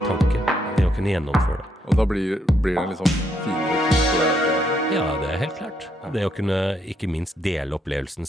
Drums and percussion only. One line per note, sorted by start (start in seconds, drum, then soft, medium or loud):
0.09 shaker soft
0.21 kick medium
0.21 shaker soft
0.37 shaker soft
0.49 clap medium
0.49 shaker medium
0.66 shaker soft
0.78 kick loud
0.78 shaker soft
1.07 shaker medium
1.23 shaker soft
1.35 kick medium
1.35 clap medium
1.63 shaker medium
1.81 shaker soft
1.92 kick medium
1.92 shaker soft
2.09 shaker soft
2.20 shaker medium
2.37 shaker soft
2.49 kick medium
2.49 shaker soft
2.66 shaker soft
2.78 clap medium
2.78 shaker medium
2.95 shaker soft
3.06 kick medium
3.06 snare medium
3.91 kick loud
3.91 crash medium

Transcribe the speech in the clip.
tanken. Det å kunne gjennomføre det. Og da blir, blir det en litt sånn finere tur for deg også, kanskje? Ja, det er helt klart. Det å kunne ikke minst dele opplevelsen